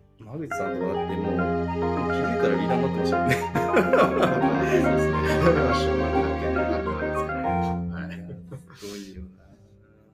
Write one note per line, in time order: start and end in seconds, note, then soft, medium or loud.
0.51 3.83 F2 medium
0.51 0.74 G#4 soft
0.51 3.81 G#4 medium
0.51 3.81 D#5 medium
0.51 0.71 F5 medium
0.66 0.86 C4 medium
0.66 0.80 C5 medium
0.81 1.04 G#4 soft
0.81 1.00 A#4 medium
0.94 1.14 G#4 medium
0.94 1.02 G5 medium
1.09 1.29 A#4 medium
1.13 1.34 G#4 medium
1.24 1.44 C4 medium
1.24 1.43 G4 medium
1.39 1.58 F4 medium
1.39 1.58 F5 medium
1.43 1.64 G#4 medium
1.68 1.74 A#5 medium
1.74 1.95 G#4 medium
1.82 2.01 F4 medium
1.82 2.01 A#4 medium
1.97 2.16 G#4 medium
1.97 2.09 D#5 medium
1.97 2.03 C6 soft
2.04 2.25 G#4 medium
2.10 2.30 C4 medium
2.10 2.23 F5 medium
2.24 2.44 F5 medium
2.32 2.54 G#4 medium
2.40 2.59 C4 medium
2.40 2.54 C5 medium
2.54 2.73 A#4 medium
2.64 2.85 G#4 medium
2.69 2.88 G#4 medium
2.69 2.75 G5 medium
2.83 3.02 A#4 medium
2.94 3.17 C4 medium
2.94 3.17 G4 medium
2.94 3.15 G#4 medium
3.12 3.31 F4 medium
3.12 3.31 F5 medium
3.24 3.45 G#4 medium
3.41 3.47 A#5 medium
3.55 3.74 F4 medium
3.55 3.76 G#4 soft
3.55 3.74 A#4 medium
3.68 3.89 G#4 medium
3.68 3.83 D#5 medium
3.68 3.76 C6 medium
3.83 4.03 C4 medium
3.83 3.96 F5 medium
3.97 7.29 D#2 medium
3.97 4.20 G4 soft
3.97 7.27 G4 medium
3.97 7.27 C#5 medium
3.97 4.11 F5 medium
3.97 4.05 C#6 medium
4.11 4.32 C4 medium
4.11 4.26 C#5 medium
4.26 4.47 F4 medium
4.26 4.50 G4 medium
4.26 4.46 C5 medium
4.41 4.61 C#4 medium
4.41 4.60 A#4 medium
4.41 4.48 G5 medium
4.55 4.75 F4 medium
4.55 4.75 C5 medium
4.59 4.80 G4 medium
4.69 4.90 C4 medium
4.69 4.89 G4 medium
4.69 4.77 D#5 medium
4.84 5.04 D#4 medium
4.84 4.99 F5 medium
4.90 5.11 G4 medium
4.99 5.18 C#5 medium
5.13 5.33 A#4 medium
5.13 5.20 C6 medium
5.19 5.41 G4 medium
5.26 5.48 D#4 medium
5.26 5.41 C5 medium
5.41 5.62 G4 medium
5.41 5.56 D#5 medium
5.41 5.49 C#6 medium
5.50 5.71 G4 medium
5.56 5.76 C4 medium
5.56 5.68 F5 medium
5.69 5.90 F5 medium
5.69 5.77 C#6 medium
5.79 6.01 G4 medium
5.84 6.05 C4 medium
5.84 5.99 C#5 medium
5.99 6.20 F4 medium
5.99 6.19 C5 medium
6.10 6.31 G4 medium
6.10 6.33 A#4 medium
6.15 6.34 C#4 medium
6.15 6.21 G5 medium
6.27 6.48 F4 medium
6.27 6.48 C5 medium
6.41 6.63 C4 medium
6.41 6.62 G4 medium
6.41 6.49 D#5 medium
6.56 6.77 D#4 medium
6.56 6.77 F5 medium
6.70 6.91 G4 soft
6.70 6.91 C#5 medium
6.86 7.06 A#4 medium
6.86 6.93 C6 medium
6.99 7.21 D#4 medium
6.99 7.21 G4 soft
6.99 7.20 C5 medium
7.15 7.35 G4 medium
7.15 7.29 D#5 medium
7.15 7.22 C#6 medium
7.29 7.50 C4 medium
7.29 7.49 F5 medium
7.44 7.72 F2 medium
7.44 7.72 F4 medium
7.44 7.71 A#4 medium
7.44 7.72 G5 medium